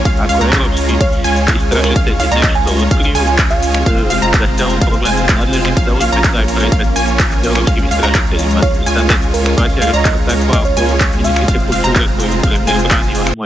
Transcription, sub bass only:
X:1
M:4/4
L:1/16
Q:1/4=126
K:Db
V:1 name="Sub bass" clef=bass
D,,2 D,, D,,4- D,, D,,2 D,,6 | D,,2 D,, D,,4- D,, D,,2 D,,6 | F,,,2 F,,, F,,,4- F,,, F,,,2 F,,,6 | B,,,2 B,,, B,,,4- B,,, B,,,2 B,,,6 |
D,,2 D,, D,,4- D,, D,,2 D,,6 | D,,2 D,, D,,4- D,, D,,2 D,,6 | F,,,2 F,,, F,,,4- F,,, F,,,2 F,,,6 |]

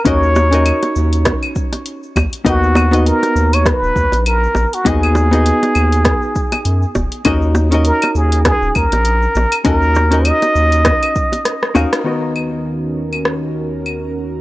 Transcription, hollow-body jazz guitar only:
X:1
M:4/4
L:1/16
Q:"Swing 16ths" 1/4=100
K:Ebm
V:1 name="Hollow-body jazz guitar"
[DEGBe]3 [DEGBe]12- [DEGBe] | [=B,^D^F^A^d]3 [B,DFd]12- [B,DFd] | [CEGAe]3 [CEGAe]12- [CEGAe] | [DEGBe]3 [DEGBe]12- [DEGBe] |
[DEGBe]3 [DEGBe]8- [DEGBe]3 [DEGBf]2 | [^D,=B,^D^F^A^d]16 |]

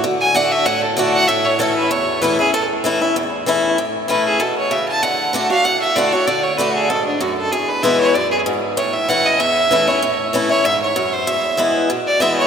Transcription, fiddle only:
X:1
M:4/4
L:1/8
Q:"Swing" 1/4=192
K:A
V:1 name="Fiddle"
z g f e f A d f | e c A B c2 B G | A z6 z | z2 B G A c e a |
f3 =f ^f e d c | d c B G A D F A | G B e c d G z2 | c e f ^d e3 c- |
c2 z c e c2 =c | e2 z3 d e c |]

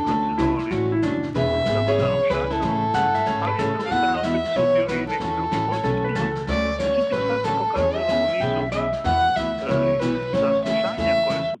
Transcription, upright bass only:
X:1
M:4/4
L:1/8
Q:"Swing" 1/4=187
K:Emix
V:1 name="Upright bass" clef=bass
D,,2 C,, z A,,,2 F,,,2 | E,,,2 G,,,2 B,,, z C,,2 | A,,2 =G,,2 ^G,,2 A,, z | E,,4 B,,,4 |
E,,2 A,,,2 B,,,2 C,,2 | D,,4 A,,,4 | E,,4 B,,,4 | E,,2 D,,2 C,,2 B,,,2 |
A,,,4 E,,4 |]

